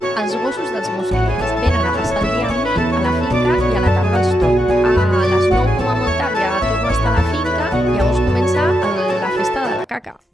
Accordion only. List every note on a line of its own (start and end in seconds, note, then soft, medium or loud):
0.03 0.17 C#5 loud
0.18 0.29 G#4 medium
0.30 0.45 A4 medium
0.45 0.56 B4 medium
0.57 0.96 A4 medium
1.13 1.27 F#4 medium
1.28 1.40 G#4 medium
1.41 1.54 A4 loud
1.56 1.68 A4 medium
1.69 1.83 C#5 loud
1.83 1.94 B4 medium
1.96 2.10 A4 medium
2.11 2.23 C#5 medium
2.23 2.42 E5 loud
2.43 2.49 D5 medium
2.50 2.63 C#5 medium
2.65 2.76 B4 loud
2.77 2.90 A4 loud
2.92 3.03 C#5 medium
3.04 3.19 B4 medium
3.20 3.31 A4 medium
3.33 3.48 D5 loud
3.48 3.59 B4 medium
3.60 3.75 C#5 medium
3.75 3.87 B4 medium
3.87 4.02 A4 loud
4.03 4.15 G#4 medium
4.15 4.29 F#4 loud
4.30 4.41 A4 medium
4.42 4.57 G#4 medium
4.58 4.70 F#4 medium
4.69 4.83 G#4 medium
4.84 4.96 A4 loud
4.97 5.03 B4 loud
5.12 5.23 C#5 medium
5.23 5.49 D5 loud
5.51 5.65 F#4 loud
5.66 5.78 G#4 medium
5.79 5.93 A4 medium
5.94 6.07 A4 medium
6.07 6.20 C#5 loud
6.22 6.33 B4 medium
6.34 6.49 A4 loud
6.48 6.62 C#5 medium
6.61 6.83 E5 loud
6.83 6.89 D5 medium
6.89 7.04 C#5 medium
7.04 7.17 B4 medium
7.16 7.31 A4 medium
7.31 7.43 C#5 medium
7.44 7.59 B4 loud
7.59 7.72 A4 medium
7.72 7.87 F#4 medium
7.87 7.99 G#4 medium
7.99 8.13 A4 medium
8.15 8.43 A4 medium
8.42 8.55 C#5 medium
8.54 8.69 B4 medium
8.69 8.82 A4 medium
8.81 8.97 C#5 loud
8.96 9.10 G#4 medium
9.09 9.23 A4 medium
9.23 9.35 B4 medium
9.36 9.76 A4 medium